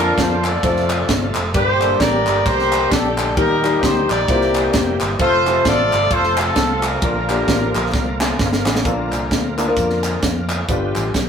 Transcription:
Already playing: F2 D3 F3 A#3 D4 F4 A#4 D5
0.00 A#3 D4 F4 A4, ride
0.18 F2 C5, kick, snare, ride
0.44 F4 A4 D5, clap, ride
0.63 F2 C3 A3 C4 F4 A4, kick, snare, ride
0.77 snare
0.90 clap, ride
1.09 G1, kick, snare, ride
1.35 F1, clap, ride
1.54 G1 G2 A#2 D3 G3 A#3 D4 G4 C5, kick, ride
1.81 G3 A#3 D4 A4, clap, ride
2.00 A1 G4 A#4 D5, kick, snare, ride
2.27 G1, clap, ride
2.46 C2 G4 C5, kick, snare, ride
2.59 snare
2.72 clap, ride
2.92 A#1 D4 A4, kick, snare, ride
3.18 clap, ride
3.37 D#2 A#2 D#3 G3 A#3 D#4 G4 A#4, kick, ride
3.64 G3 A#3 D#4 G4, clap, ride
3.82 D2 C5, kick, snare, ride
4.09 A#1 G4 A#4 D5, clap, ride
4.28 C2 C3 E3 G3 A#3 C4 E4 F4, kick, snare, ride
4.35 G4
4.41 snare
4.54 clap, ride
4.73 F1, kick, snare, ride
5.01 G1, clap, ride
5.19 F1 C3 F3 A3 C4 F4 A4 C5, kick, ride
5.47 A3 C4 F4 G4, clap, ride
5.53 A4
5.65 A1 F4 A4 D5, kick, snare, ride
5.93 G1, clap, ride
6.11 F1 F4 A4 C5, kick, ride
6.24 snare
6.37 C4 F4 A4, clap, ride
6.56 C2, kick, snare, ride
6.83 D4 F4 A#4, clap, ride
7.02 A#1 A#2 D3 A#3 D4 F4 A#4, kick, ride
7.29 A#3 D4 F4 G4, clap, ride
7.48 A1, kick, snare, ride
7.75 A#1, clap, ride
7.94 C2, kick, snare
8.21 snare, clap
8.39 G1, kick, snare
8.53 snare
8.66 A1, snare, clap
8.76 snare
8.85 A#1 A#2 D3 F3 A#3 D4 F4 A4 A#4, kick, closed hi-hat
8.91 A#4
9.12 C2, clap, closed hi-hat
9.31 D2, kick, snare, closed hi-hat
9.57 A#3 D4 F4 A4, clap, closed hi-hat
9.68 A#3 D4 F4 A#4
9.76 F2, kick, snare, closed hi-hat
9.90 snare
10.03 clap, closed hi-hat
10.22 F2, kick, snare, closed hi-hat
10.49 clap, closed hi-hat
10.68 G1 G2 D3 G3 B3 D4 F4 G4 B4, kick, closed hi-hat
10.95 A1, clap, closed hi-hat
11.14 B1, kick, snare, closed hi-hat

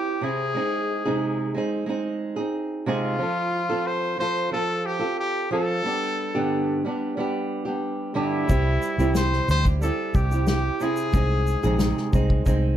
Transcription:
Already playing: C4 E4 G4
0.21 C3 C4 E4 G#4
0.54 G#3 C4 D#4 G#4
1.05 C3 G#3 C4 D#4 G#4
1.54 G#3 C4 D#4 G#4
1.86 G#3 C4 D#4 G#4
2.36 C4 D#4 G#4
2.86 C3 G#3 C4 D#4 F4 G#4
3.19 F3 C4 F4 A4
3.69 F3 C4 F4 A4
3.87 C5
4.18 F3 C4 F4 A4 C5
4.51 F3 C4 F4 A4
4.86 G4
4.99 F4 A4
5.03 C4
5.19 G4
5.51 F3 C4 F4 A4
5.84 G3 B3 D4 G4
6.35 G2 D3 G3 B3 D4 G4
6.85 G3 B3 D4 G4
7.17 G3 B3 D4 G4
7.65 G3 B3 D4 G4
8.14 G2 D3 G3 B3 D4 G4
8.18 E4
8.47 C2 G3 C4 E4 G4, kick, shaker
8.82 shaker
8.98 C2 C3 G3 C4 E4 G4, shaker
9.15 C5, snare, shaker
9.33 snare
9.48 D2 G3 C4 E4 G4 C5, shaker
9.65 kick, shaker
9.81 G3 C4 E4 G4 A4, shaker
10.14 C2 G4, kick, shaker
10.31 C4 E4 G4, shaker
10.47 G4, snare, shaker
10.80 C3 C4 E4 G#4, shaker
10.97 shaker
11.13 C2 G#3 C4 D#4 G#4, kick, shaker
11.47 shaker
11.63 A#1 C3 G#3 C4 D#4 G#4, shaker
11.79 snare, shaker
11.97 snare
12.13 C2 G#3 C4 D#4 G#4, kick, shaker
12.30 kick
12.46 C2 G#3 C4 D#4 G#4, kick, shaker

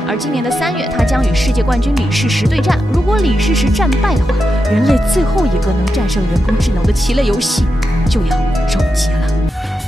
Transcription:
Already playing: D#3 E3 B3 G#4
0.50 F#5
0.75 E5
0.99 G#1 D#3 G#3 F#4 B4 D#5, kick, closed hi-hat, impact
1.24 closed hi-hat
1.48 closed hi-hat
1.72 closed hi-hat
1.97 G#2, finger snap, closed hi-hat
2.21 closed hi-hat
2.45 G#2, kick, closed hi-hat
2.58 cross-stick
2.70 G#2, kick, closed hi-hat
2.94 G#1 G#4, kick, closed hi-hat
3.19 closed hi-hat
3.43 closed hi-hat
3.67 G#1, kick, open hi-hat
3.92 finger snap, closed hi-hat
4.16 G#1, kick, closed hi-hat
4.29 cross-stick
4.40 E5, closed hi-hat
4.65 G#2 D#5, closed hi-hat
4.89 E1 E3 B3 E5, kick, closed hi-hat
5.14 closed hi-hat
5.38 closed hi-hat
5.62 B1, closed hi-hat
5.87 finger snap, closed hi-hat
5.99 E1
6.11 closed hi-hat
6.36 E1, kick, closed hi-hat
6.49 cross-stick
6.60 E1, kick, closed hi-hat
6.84 E1, kick, closed hi-hat
7.09 closed hi-hat
7.33 closed hi-hat
7.58 E1, kick, closed hi-hat
7.82 finger snap, closed hi-hat
8.06 E1, kick, closed hi-hat
8.31 F#5, closed hi-hat
8.55 E5, closed hi-hat
8.79 G#1 G#3 F#4 B4 D#5, kick, closed hi-hat
9.04 closed hi-hat
9.28 closed hi-hat

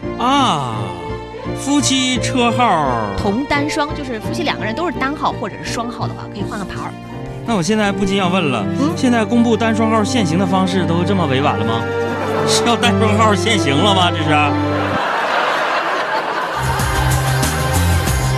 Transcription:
Already playing: A#2 D4 F4
0.00 A#1 A#2 D4 F4 C5 C6
0.04 A#1
0.37 A#1 A#2 D4 F4 A4 C6
0.72 A#1 A#2 D4 F4 C5 C6
1.08 A#1 A#2 D4 F4 C6
1.43 A#1 A#2 D4 F4 C5 D5 C6
1.80 A#1 A#2 D4 F4 C6
1.97 A#2
2.01 E4
2.06 A5
2.10 A#2 C5
2.15 A#1 A#2 E4 A4 C5 C6
2.49 A#1 A#2 E4 A4 C6
2.83 A#1 A#2 E4 A#4 C5 C6
3.18 A#1 A#2 E4 C5 C6
3.53 A#1 A#2 E4 A4 C5 C6
3.88 A#1 A#2 E4 G4 A4 C6
4.06 A#2
4.10 D4
4.15 G4
4.19 D5
4.23 A#1 A#2 D4 F4 G4 A#5
4.59 A#1 A#2 D4 G4 A4 A#5
4.94 A#1 A#2 D4 G4 A#4 A#5
5.28 A#1 A#2 D4 G4 A#4 A#5
5.64 A#1 A#2 D4 G4 A4 A#5
5.68 A#3
6.00 A#1 A#2 D4 G4 A#5
6.20 A#2
6.24 D4
6.29 G4
6.36 A#1 A#2 D4 F4 G4 A#5
6.41 A#1
6.75 A#1 A#2 D4 G4 A#5
7.10 A#1 C3 D4 G4 A#4 A#5
7.46 A#1 D3 D4 G4 A#5
7.83 A#1 C3 G3 D4 G4 A#4 G5 A#5
8.20 A#1 A#2 D4 G4 A#5
8.57 G2 E3 E4 D5 E5 G5
8.82 D3 A#4
8.93 D3 D4 D5
9.06 D4 G4
9.30 G4 A4 D5
9.56 G4
9.66 A#4
9.78 G4 A#4
10.01 C3 C4 D4 C5
10.25 D3 A#4
10.49 D4 G4
10.71 G2 D3 D4 A#4 D5
10.95 D3 A#4
11.09 C5
11.20 D4 G4
11.45 A#3 G4 A4 A#4 D5 A#5
11.69 G4
11.92 G4 A#4
12.15 A3 D4 A4 A5
12.38 D3 G4
12.61 D4 G4
12.83 G2 G3 G4 E5 G5
13.06 G3 C5
13.17 F3 F4 F5
13.29 E4 G4
13.51 E3 E4 G4 A4 D5 E5
13.75 G4 C5
13.87 C5
13.99 G4 C5
14.22 D3 D4 E4 D5
14.45 G3 C5
14.69 E4 G4
14.92 G2 C3 C4 C5

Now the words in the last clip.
啊，夫妻车号同单双，就是夫妻两个人都是单号或者是双号的话，可以换个牌儿。那我现在不禁要问了，嗯，现在公布单双号限行的方式都这么委婉了吗？是要单双号限行了吗？这是？